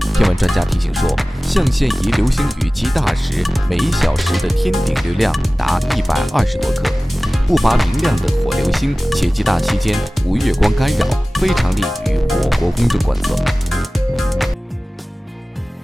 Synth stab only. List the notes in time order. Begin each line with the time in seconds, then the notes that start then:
0.15 C4 F4 G#4
0.49 C4 F4 G#4
0.96 C4 F4 G#4
2.38 C4 F4 G#4
2.85 C4 F4 G#4
3.56 C4 F4 G#4
3.92 C4 F4 G#4
4.26 C4 F4 G#4
4.74 C4 F4 G#4
6.16 C4 F4 G#4
6.63 C4 F4 G#4
7.34 C4 F4 G#4
7.71 C4 F4 G#4
8.04 C4 F4 G#4
8.52 C4 F4 G#4
9.93 C4 F4 G#4
10.41 C4 F4 G#4
11.11 C4 F4 G#4
11.48 C4 F4 G#4
11.82 C4 F4 G#4
12.30 C4 F4 G#4
13.71 C4 F4 G#4
14.19 C4 F4 G#4